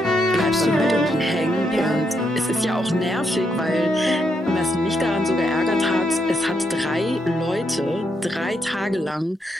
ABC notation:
X:1
M:12/8
L:1/8
Q:3/8=52
K:Em
V:1 name="Cello"
F E D C3 B, A, C B, ^D2 | E8- E z3 |]
V:2 name="Grand piano" clef=bass
A,, F, E A, E A, B,, A, F, A, F, C | E,, E, B, G, B, G, B,, E, B, G, B, G, |]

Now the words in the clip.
bleibt Absolut. dann halt irgendwie hängen ja. und es ist ja auch nervig, weil was mich daran so geärgert hat, es hat drei Leute drei Tage lang